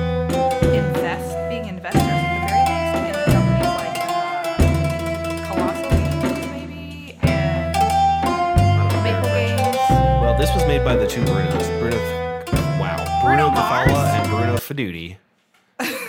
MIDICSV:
0, 0, Header, 1, 7, 480
1, 0, Start_track
1, 0, Tempo, 661521
1, 1413, Time_signature, 4, 2, 24, 8
1, 10587, End_track
2, 0, Start_track
2, 0, Title_t, "Ney"
2, 0, Program_c, 0, 77
2, 0, Note_on_c, 0, 71, 75
2, 221, Note_on_c, 0, 72, 70
2, 232, Note_off_c, 0, 71, 0
2, 354, Note_on_c, 0, 71, 77
2, 365, Note_off_c, 0, 72, 0
2, 747, Note_off_c, 0, 71, 0
2, 945, Note_on_c, 0, 76, 70
2, 1163, Note_off_c, 0, 76, 0
2, 1414, Note_on_c, 0, 79, 83
2, 1445, Note_on_c, 0, 77, 90
2, 1452, Note_off_c, 0, 79, 0
2, 1763, Note_on_c, 0, 79, 84
2, 1774, Note_off_c, 0, 77, 0
2, 1887, Note_on_c, 0, 76, 77
2, 1897, Note_off_c, 0, 79, 0
2, 2249, Note_on_c, 0, 74, 69
2, 2260, Note_off_c, 0, 76, 0
2, 2371, Note_on_c, 0, 76, 68
2, 2382, Note_off_c, 0, 74, 0
2, 2842, Note_on_c, 0, 77, 79
2, 2853, Note_off_c, 0, 76, 0
2, 2950, Note_off_c, 0, 77, 0
2, 2958, Note_on_c, 0, 79, 68
2, 2983, Note_on_c, 0, 77, 74
2, 2990, Note_off_c, 0, 79, 0
2, 3214, Note_on_c, 0, 76, 66
2, 3224, Note_off_c, 0, 77, 0
2, 3334, Note_off_c, 0, 76, 0
2, 3338, Note_on_c, 0, 76, 78
2, 4747, Note_off_c, 0, 76, 0
2, 5255, Note_on_c, 0, 76, 74
2, 5612, Note_on_c, 0, 79, 72
2, 5623, Note_off_c, 0, 76, 0
2, 5706, Note_off_c, 0, 79, 0
2, 5710, Note_on_c, 0, 81, 66
2, 5738, Note_on_c, 0, 79, 72
2, 5746, Note_off_c, 0, 81, 0
2, 5978, Note_on_c, 0, 77, 77
2, 5988, Note_off_c, 0, 79, 0
2, 6209, Note_off_c, 0, 77, 0
2, 6213, Note_on_c, 0, 77, 70
2, 6457, Note_on_c, 0, 76, 70
2, 6468, Note_off_c, 0, 77, 0
2, 6692, Note_on_c, 0, 74, 70
2, 6702, Note_off_c, 0, 76, 0
2, 6942, Note_on_c, 0, 72, 63
2, 6953, Note_off_c, 0, 74, 0
2, 7041, Note_off_c, 0, 72, 0
2, 7051, Note_on_c, 0, 72, 73
2, 7421, Note_on_c, 0, 74, 67
2, 7432, Note_off_c, 0, 72, 0
2, 7665, Note_on_c, 0, 71, 62
2, 7676, Note_off_c, 0, 74, 0
2, 8025, Note_on_c, 0, 69, 55
2, 8036, Note_off_c, 0, 71, 0
2, 8141, Note_off_c, 0, 69, 0
2, 8149, Note_on_c, 0, 71, 62
2, 8385, Note_on_c, 0, 69, 62
2, 8396, Note_off_c, 0, 71, 0
2, 8620, Note_on_c, 0, 71, 66
2, 8631, Note_off_c, 0, 69, 0
2, 8979, Note_off_c, 0, 71, 0
2, 9103, Note_on_c, 0, 76, 76
2, 9459, Note_on_c, 0, 79, 67
2, 9470, Note_off_c, 0, 76, 0
2, 9819, Note_off_c, 0, 79, 0
2, 10055, Note_on_c, 0, 77, 64
2, 10151, Note_off_c, 0, 77, 0
2, 10157, Note_on_c, 0, 77, 70
2, 10534, Note_on_c, 0, 74, 68
2, 10544, Note_off_c, 0, 77, 0
2, 10587, Note_off_c, 0, 74, 0
2, 10587, End_track
3, 0, Start_track
3, 0, Title_t, "Bouzouki"
3, 0, Program_c, 1, 25
3, 0, Note_on_c, 1, 59, 78
3, 233, Note_off_c, 1, 59, 0
3, 240, Note_on_c, 1, 60, 76
3, 339, Note_off_c, 1, 60, 0
3, 368, Note_on_c, 1, 59, 74
3, 1162, Note_off_c, 1, 59, 0
3, 1389, Note_on_c, 1, 67, 61
3, 1427, Note_off_c, 1, 67, 0
3, 1448, Note_on_c, 1, 65, 88
3, 1797, Note_off_c, 1, 65, 0
3, 1800, Note_on_c, 1, 67, 91
3, 1910, Note_off_c, 1, 67, 0
3, 1931, Note_on_c, 1, 64, 90
3, 2272, Note_off_c, 1, 64, 0
3, 2275, Note_on_c, 1, 62, 79
3, 2388, Note_off_c, 1, 62, 0
3, 2400, Note_on_c, 1, 64, 90
3, 2632, Note_off_c, 1, 64, 0
3, 2635, Note_on_c, 1, 65, 84
3, 2743, Note_off_c, 1, 65, 0
3, 2746, Note_on_c, 1, 67, 76
3, 2863, Note_off_c, 1, 67, 0
3, 2867, Note_on_c, 1, 65, 82
3, 2904, Note_off_c, 1, 65, 0
3, 2907, Note_on_c, 1, 64, 66
3, 2957, Note_off_c, 1, 64, 0
3, 2964, Note_on_c, 1, 65, 81
3, 3221, Note_off_c, 1, 65, 0
3, 3224, Note_on_c, 1, 64, 69
3, 3342, Note_off_c, 1, 64, 0
3, 3353, Note_on_c, 1, 64, 81
3, 3383, Note_off_c, 1, 64, 0
3, 3392, Note_on_c, 1, 64, 51
3, 3433, Note_off_c, 1, 64, 0
3, 3442, Note_on_c, 1, 64, 59
3, 3493, Note_off_c, 1, 64, 0
3, 3514, Note_on_c, 1, 64, 54
3, 3544, Note_off_c, 1, 64, 0
3, 3553, Note_on_c, 1, 64, 55
3, 3604, Note_off_c, 1, 64, 0
3, 3622, Note_on_c, 1, 64, 52
3, 3664, Note_off_c, 1, 64, 0
3, 3672, Note_on_c, 1, 64, 56
3, 3718, Note_off_c, 1, 64, 0
3, 3732, Note_on_c, 1, 64, 48
3, 3776, Note_off_c, 1, 64, 0
3, 3805, Note_on_c, 1, 64, 57
3, 3838, Note_off_c, 1, 64, 0
3, 3847, Note_on_c, 1, 64, 52
3, 3888, Note_off_c, 1, 64, 0
3, 3898, Note_on_c, 1, 64, 56
3, 3941, Note_off_c, 1, 64, 0
3, 3952, Note_on_c, 1, 64, 47
3, 3995, Note_off_c, 1, 64, 0
3, 4011, Note_on_c, 1, 64, 49
3, 4052, Note_off_c, 1, 64, 0
3, 4060, Note_on_c, 1, 64, 47
3, 4103, Note_off_c, 1, 64, 0
3, 4122, Note_on_c, 1, 64, 56
3, 4162, Note_off_c, 1, 64, 0
3, 4174, Note_on_c, 1, 64, 49
3, 4215, Note_off_c, 1, 64, 0
3, 4234, Note_on_c, 1, 64, 55
3, 4269, Note_off_c, 1, 64, 0
3, 4278, Note_on_c, 1, 64, 51
3, 4322, Note_off_c, 1, 64, 0
3, 4332, Note_on_c, 1, 64, 54
3, 4376, Note_off_c, 1, 64, 0
3, 4391, Note_on_c, 1, 64, 47
3, 4427, Note_off_c, 1, 64, 0
3, 4436, Note_on_c, 1, 64, 61
3, 4482, Note_off_c, 1, 64, 0
3, 4503, Note_on_c, 1, 64, 52
3, 4544, Note_off_c, 1, 64, 0
3, 4564, Note_on_c, 1, 64, 58
3, 4602, Note_off_c, 1, 64, 0
3, 4611, Note_on_c, 1, 64, 50
3, 4652, Note_off_c, 1, 64, 0
3, 4663, Note_on_c, 1, 64, 62
3, 4705, Note_off_c, 1, 64, 0
3, 5276, Note_on_c, 1, 64, 89
3, 5617, Note_on_c, 1, 67, 90
3, 5636, Note_off_c, 1, 64, 0
3, 5661, Note_off_c, 1, 67, 0
3, 5664, Note_on_c, 1, 69, 74
3, 5716, Note_off_c, 1, 69, 0
3, 5731, Note_on_c, 1, 67, 87
3, 5990, Note_off_c, 1, 67, 0
3, 5994, Note_on_c, 1, 65, 78
3, 6209, Note_off_c, 1, 65, 0
3, 6225, Note_on_c, 1, 65, 85
3, 6456, Note_off_c, 1, 65, 0
3, 6459, Note_on_c, 1, 64, 83
3, 6700, Note_off_c, 1, 64, 0
3, 6703, Note_on_c, 1, 62, 77
3, 6947, Note_off_c, 1, 62, 0
3, 6950, Note_on_c, 1, 60, 92
3, 6992, Note_off_c, 1, 60, 0
3, 6995, Note_on_c, 1, 59, 78
3, 7042, Note_off_c, 1, 59, 0
3, 7059, Note_on_c, 1, 60, 94
3, 7552, Note_off_c, 1, 60, 0
3, 7561, Note_on_c, 1, 60, 68
3, 7672, Note_off_c, 1, 60, 0
3, 7685, Note_on_c, 1, 59, 77
3, 8042, Note_off_c, 1, 59, 0
3, 8054, Note_on_c, 1, 57, 75
3, 8159, Note_off_c, 1, 57, 0
3, 8174, Note_on_c, 1, 59, 86
3, 8350, Note_off_c, 1, 59, 0
3, 8351, Note_on_c, 1, 55, 58
3, 8389, Note_off_c, 1, 55, 0
3, 8415, Note_on_c, 1, 57, 72
3, 8642, Note_off_c, 1, 57, 0
3, 8644, Note_on_c, 1, 59, 78
3, 8967, Note_off_c, 1, 59, 0
3, 9046, Note_on_c, 1, 65, 63
3, 9098, Note_off_c, 1, 65, 0
3, 9114, Note_on_c, 1, 64, 90
3, 9413, Note_off_c, 1, 64, 0
3, 9416, Note_on_c, 1, 69, 68
3, 9462, Note_off_c, 1, 69, 0
3, 9476, Note_on_c, 1, 67, 82
3, 9836, Note_off_c, 1, 67, 0
3, 9839, Note_on_c, 1, 65, 77
3, 10067, Note_off_c, 1, 65, 0
3, 10076, Note_on_c, 1, 65, 90
3, 10119, Note_off_c, 1, 65, 0
3, 10122, Note_on_c, 1, 64, 71
3, 10167, Note_off_c, 1, 64, 0
3, 10199, Note_on_c, 1, 65, 77
3, 10321, Note_off_c, 1, 65, 0
3, 10335, Note_on_c, 1, 64, 84
3, 10563, Note_off_c, 1, 64, 0
3, 10587, End_track
4, 0, Start_track
4, 0, Title_t, "Upright bass"
4, 0, Program_c, 2, 32
4, 0, Note_on_c, 2, 40, 95
4, 248, Note_off_c, 2, 40, 0
4, 455, Note_on_c, 2, 40, 80
4, 1218, Note_off_c, 2, 40, 0
4, 1417, Note_on_c, 2, 40, 89
4, 2179, Note_off_c, 2, 40, 0
4, 2385, Note_on_c, 2, 35, 94
4, 2572, Note_off_c, 2, 35, 0
4, 3335, Note_on_c, 2, 40, 84
4, 4098, Note_off_c, 2, 40, 0
4, 4296, Note_on_c, 2, 40, 77
4, 5059, Note_off_c, 2, 40, 0
4, 5251, Note_on_c, 2, 40, 84
4, 6016, Note_off_c, 2, 40, 0
4, 6213, Note_on_c, 2, 43, 75
4, 6978, Note_off_c, 2, 43, 0
4, 7188, Note_on_c, 2, 35, 75
4, 7947, Note_off_c, 2, 35, 0
4, 8140, Note_on_c, 2, 40, 75
4, 8903, Note_off_c, 2, 40, 0
4, 9101, Note_on_c, 2, 40, 80
4, 9863, Note_off_c, 2, 40, 0
4, 10058, Note_on_c, 2, 43, 79
4, 10587, Note_off_c, 2, 43, 0
4, 10587, End_track
5, 0, Start_track
5, 0, Title_t, "Darbuka"
5, 450, Note_on_c, 9, 64, 74
5, 523, Note_off_c, 9, 64, 0
5, 571, Note_on_c, 9, 62, 27
5, 644, Note_off_c, 9, 62, 0
5, 686, Note_on_c, 9, 63, 70
5, 759, Note_off_c, 9, 63, 0
5, 813, Note_on_c, 9, 62, 27
5, 885, Note_off_c, 9, 62, 0
5, 1289, Note_on_c, 9, 62, 22
5, 1361, Note_off_c, 9, 62, 0
5, 1415, Note_on_c, 9, 64, 76
5, 1488, Note_off_c, 9, 64, 0
5, 1537, Note_on_c, 9, 62, 21
5, 1609, Note_off_c, 9, 62, 0
5, 1905, Note_on_c, 9, 62, 21
5, 1978, Note_off_c, 9, 62, 0
5, 2132, Note_on_c, 9, 63, 65
5, 2205, Note_off_c, 9, 63, 0
5, 2376, Note_on_c, 9, 64, 68
5, 2449, Note_off_c, 9, 64, 0
5, 2504, Note_on_c, 9, 62, 27
5, 2576, Note_off_c, 9, 62, 0
5, 2620, Note_on_c, 9, 63, 59
5, 2692, Note_off_c, 9, 63, 0
5, 2742, Note_on_c, 9, 62, 26
5, 2814, Note_off_c, 9, 62, 0
5, 3221, Note_on_c, 9, 62, 23
5, 3293, Note_off_c, 9, 62, 0
5, 3339, Note_on_c, 9, 64, 72
5, 3411, Note_off_c, 9, 64, 0
5, 3584, Note_on_c, 9, 62, 27
5, 3656, Note_off_c, 9, 62, 0
5, 3699, Note_on_c, 9, 62, 27
5, 3771, Note_off_c, 9, 62, 0
5, 3818, Note_on_c, 9, 62, 25
5, 3890, Note_off_c, 9, 62, 0
5, 4051, Note_on_c, 9, 63, 60
5, 4123, Note_off_c, 9, 63, 0
5, 4290, Note_on_c, 9, 64, 74
5, 4363, Note_off_c, 9, 64, 0
5, 4412, Note_on_c, 9, 62, 29
5, 4485, Note_off_c, 9, 62, 0
5, 4531, Note_on_c, 9, 63, 69
5, 4603, Note_off_c, 9, 63, 0
5, 4655, Note_on_c, 9, 62, 29
5, 4727, Note_off_c, 9, 62, 0
5, 4777, Note_on_c, 9, 62, 28
5, 4849, Note_off_c, 9, 62, 0
5, 5132, Note_on_c, 9, 62, 26
5, 5204, Note_off_c, 9, 62, 0
5, 5253, Note_on_c, 9, 64, 85
5, 5325, Note_off_c, 9, 64, 0
5, 5491, Note_on_c, 9, 62, 24
5, 5563, Note_off_c, 9, 62, 0
5, 5606, Note_on_c, 9, 62, 21
5, 5678, Note_off_c, 9, 62, 0
5, 5969, Note_on_c, 9, 63, 66
5, 6042, Note_off_c, 9, 63, 0
5, 6214, Note_on_c, 9, 64, 65
5, 6287, Note_off_c, 9, 64, 0
5, 6331, Note_on_c, 9, 62, 22
5, 6404, Note_off_c, 9, 62, 0
5, 6454, Note_on_c, 9, 63, 58
5, 6527, Note_off_c, 9, 63, 0
5, 6577, Note_on_c, 9, 62, 25
5, 6650, Note_off_c, 9, 62, 0
5, 6703, Note_on_c, 9, 62, 24
5, 6775, Note_off_c, 9, 62, 0
5, 7066, Note_on_c, 9, 62, 22
5, 7139, Note_off_c, 9, 62, 0
5, 7186, Note_on_c, 9, 64, 66
5, 7259, Note_off_c, 9, 64, 0
5, 7425, Note_on_c, 9, 62, 25
5, 7498, Note_off_c, 9, 62, 0
5, 7906, Note_on_c, 9, 63, 67
5, 7979, Note_off_c, 9, 63, 0
5, 8141, Note_on_c, 9, 64, 65
5, 8214, Note_off_c, 9, 64, 0
5, 8264, Note_on_c, 9, 62, 22
5, 8337, Note_off_c, 9, 62, 0
5, 8381, Note_on_c, 9, 63, 65
5, 8453, Note_off_c, 9, 63, 0
5, 8500, Note_on_c, 9, 62, 26
5, 8573, Note_off_c, 9, 62, 0
5, 8617, Note_on_c, 9, 62, 25
5, 8690, Note_off_c, 9, 62, 0
5, 8862, Note_on_c, 9, 62, 21
5, 8935, Note_off_c, 9, 62, 0
5, 8976, Note_on_c, 9, 62, 23
5, 9049, Note_off_c, 9, 62, 0
5, 9094, Note_on_c, 9, 64, 91
5, 9166, Note_off_c, 9, 64, 0
5, 9332, Note_on_c, 9, 62, 23
5, 9405, Note_off_c, 9, 62, 0
5, 9451, Note_on_c, 9, 62, 24
5, 9523, Note_off_c, 9, 62, 0
5, 10052, Note_on_c, 9, 64, 73
5, 10125, Note_off_c, 9, 64, 0
5, 10177, Note_on_c, 9, 62, 27
5, 10249, Note_off_c, 9, 62, 0
5, 10294, Note_on_c, 9, 63, 65
5, 10366, Note_off_c, 9, 63, 0
5, 10414, Note_on_c, 9, 62, 29
5, 10486, Note_off_c, 9, 62, 0
5, 10535, Note_on_c, 9, 62, 28
5, 10587, Note_off_c, 9, 62, 0
5, 10587, End_track
6, 0, Start_track
6, 0, Title_t, "Frame drum"
6, 212, Note_on_c, 9, 64, 65
6, 284, Note_off_c, 9, 64, 0
6, 450, Note_on_c, 9, 64, 82
6, 522, Note_off_c, 9, 64, 0
6, 694, Note_on_c, 9, 64, 59
6, 767, Note_off_c, 9, 64, 0
6, 1410, Note_on_c, 9, 64, 98
6, 1483, Note_off_c, 9, 64, 0
6, 2133, Note_on_c, 9, 64, 59
6, 2205, Note_off_c, 9, 64, 0
6, 2373, Note_on_c, 9, 64, 82
6, 2445, Note_off_c, 9, 64, 0
6, 2612, Note_on_c, 9, 64, 58
6, 2685, Note_off_c, 9, 64, 0
6, 3328, Note_on_c, 9, 64, 84
6, 3400, Note_off_c, 9, 64, 0
6, 4042, Note_on_c, 9, 64, 72
6, 4114, Note_off_c, 9, 64, 0
6, 4288, Note_on_c, 9, 64, 73
6, 4360, Note_off_c, 9, 64, 0
6, 4521, Note_on_c, 9, 64, 72
6, 4594, Note_off_c, 9, 64, 0
6, 5245, Note_on_c, 9, 64, 76
6, 5317, Note_off_c, 9, 64, 0
6, 5973, Note_on_c, 9, 64, 65
6, 6046, Note_off_c, 9, 64, 0
6, 6210, Note_on_c, 9, 64, 70
6, 6283, Note_off_c, 9, 64, 0
6, 6460, Note_on_c, 9, 64, 57
6, 6533, Note_off_c, 9, 64, 0
6, 7180, Note_on_c, 9, 64, 71
6, 7252, Note_off_c, 9, 64, 0
6, 7901, Note_on_c, 9, 64, 60
6, 7973, Note_off_c, 9, 64, 0
6, 8136, Note_on_c, 9, 64, 71
6, 8209, Note_off_c, 9, 64, 0
6, 8372, Note_on_c, 9, 64, 58
6, 8445, Note_off_c, 9, 64, 0
6, 9087, Note_on_c, 9, 64, 76
6, 9160, Note_off_c, 9, 64, 0
6, 9815, Note_on_c, 9, 64, 60
6, 9888, Note_off_c, 9, 64, 0
6, 10058, Note_on_c, 9, 64, 83
6, 10131, Note_off_c, 9, 64, 0
6, 10291, Note_on_c, 9, 64, 58
6, 10364, Note_off_c, 9, 64, 0
6, 10587, End_track
7, 0, Start_track
7, 0, Title_t, "Riq"
7, 218, Note_on_c, 9, 54, 45
7, 290, Note_off_c, 9, 54, 0
7, 458, Note_on_c, 9, 54, 65
7, 531, Note_off_c, 9, 54, 0
7, 701, Note_on_c, 9, 54, 48
7, 773, Note_off_c, 9, 54, 0
7, 824, Note_on_c, 9, 54, 19
7, 896, Note_off_c, 9, 54, 0
7, 942, Note_on_c, 9, 54, 18
7, 1014, Note_off_c, 9, 54, 0
7, 1186, Note_on_c, 9, 54, 17
7, 1259, Note_off_c, 9, 54, 0
7, 1427, Note_on_c, 9, 54, 62
7, 1499, Note_off_c, 9, 54, 0
7, 2147, Note_on_c, 9, 54, 45
7, 2219, Note_off_c, 9, 54, 0
7, 2387, Note_on_c, 9, 54, 57
7, 2459, Note_off_c, 9, 54, 0
7, 2749, Note_on_c, 9, 54, 17
7, 2821, Note_off_c, 9, 54, 0
7, 2866, Note_on_c, 9, 54, 17
7, 2938, Note_off_c, 9, 54, 0
7, 3103, Note_on_c, 9, 54, 16
7, 3176, Note_off_c, 9, 54, 0
7, 3336, Note_on_c, 9, 54, 57
7, 3408, Note_off_c, 9, 54, 0
7, 3459, Note_on_c, 9, 54, 16
7, 3531, Note_off_c, 9, 54, 0
7, 3579, Note_on_c, 9, 54, 20
7, 3652, Note_off_c, 9, 54, 0
7, 3698, Note_on_c, 9, 54, 19
7, 3771, Note_off_c, 9, 54, 0
7, 3812, Note_on_c, 9, 54, 17
7, 3885, Note_off_c, 9, 54, 0
7, 4294, Note_on_c, 9, 54, 56
7, 4367, Note_off_c, 9, 54, 0
7, 4539, Note_on_c, 9, 54, 49
7, 4611, Note_off_c, 9, 54, 0
7, 4657, Note_on_c, 9, 54, 19
7, 4729, Note_off_c, 9, 54, 0
7, 4778, Note_on_c, 9, 54, 18
7, 4850, Note_off_c, 9, 54, 0
7, 5013, Note_on_c, 9, 54, 19
7, 5085, Note_off_c, 9, 54, 0
7, 5134, Note_on_c, 9, 54, 21
7, 5206, Note_off_c, 9, 54, 0
7, 10587, End_track
0, 0, End_of_file